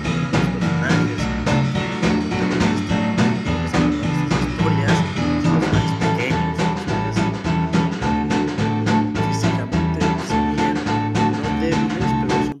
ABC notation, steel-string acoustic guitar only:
X:1
M:4/4
L:1/8
Q:"Swing" 1/4=211
K:Amix
V:1 name="Steel-string acoustic guitar"
[C,E,B,C^G] z [C,E,B,CG] z [E,^A,DF] z [E,A,DF] z | [B,,F,A,DF] z [B,,F,A,DF] z [B,,F,A,DF] z [B,,F,A,DF] z | [B,,F,A,DF] z [B,,F,A,DF] z [B,,F,A,DF] z [B,,F,A,DF] z | [E,B,D^G] z [E,B,DG] z [E,B,DG] z [E,B,DG] z |
[E,G,CEA] z [E,G,CEA] z [E,B,D^G] z [E,B,DG] z | [E,G,CEA] z [E,G,CEA] z [E,G,CEA] z [E,G,CEA] z | [E,G,CEA] z [E,G,CEA] z [E,G,CEA] z [E,G,CEA] z | [D,A,=CFA] z [D,A,CFA] z [D,A,CFA] z [D,A,CFA] z |
[E,G,CEA] z [E,G,CEA] z [E,G,CEA] z [E,G,CEA] z | [D,A,=CFA] z [D,A,CFA] z [D,A,CFA] z [D,A,CFA] z | [D,A,=CFA] z [D,A,CFA] z [D,A,CFA] z [D,A,CFA] z |]